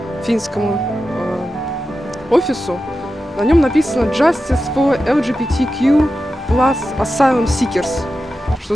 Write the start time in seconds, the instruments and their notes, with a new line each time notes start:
Already playing: upright piano G2, accordion G2 D3
0.04 upright piano E3 G3 B3, flute D5
0.40 flute D5
0.54 upright piano A2, flute F#5
0.88 upright piano E3 A3 C4, flute E5
1.03 upright piano E3 A3 C4, flute D5
1.38 flute G5
1.53 upright piano D2, flute F#5
1.87 upright piano E3 F#3 D4, flute D5
2.03 upright piano E3 F#3 D4, flute D5
2.37 flute F#5
2.52 upright piano G2, flute G5
2.87 upright piano G3 B3 D4
3.03 upright piano G3 B3 D4
3.36 flute A5
3.51 accordion G2 D3, upright piano G2, flute G5, bodhran
3.70 bodhran
3.84 upright piano G3 A3 B3, flute E5
4.00 upright piano G3 A3 B3, flute D5, bodhran
4.35 flute D5, bodhran
4.50 upright piano D2, flute F#5, bodhran
4.63 flute F#5
4.75 flute F#5
4.84 upright piano E3 F#3 D4, flute E5
5.00 upright piano E3 F#3 D4, flute D5, bodhran
5.34 flute A5, bodhran
5.50 upright piano G2, flute G5, bodhran
5.68 bodhran
5.83 upright piano G3 B3 D4, flute E5
5.99 upright piano G3 B3 D4, flute D5, bodhran
6.33 flute G5, bodhran
6.49 upright piano D2, flute A5, bodhran
6.67 bodhran
6.82 upright piano G3 A3 D4, flute G5, bodhran
6.98 upright piano D2, flute E5, bodhran
7.31 upright piano E3 F#3 D4, flute A5, bodhran
7.46 upright piano G2, accordion G2 D3, flute G5, bodhran
7.66 bodhran
7.81 upright piano E3 G3 B3, flute E5
7.97 upright piano E3 G3 B3, flute D5, bodhran
8.31 flute D5, bodhran
8.47 upright piano A2, flute F#5, bodhran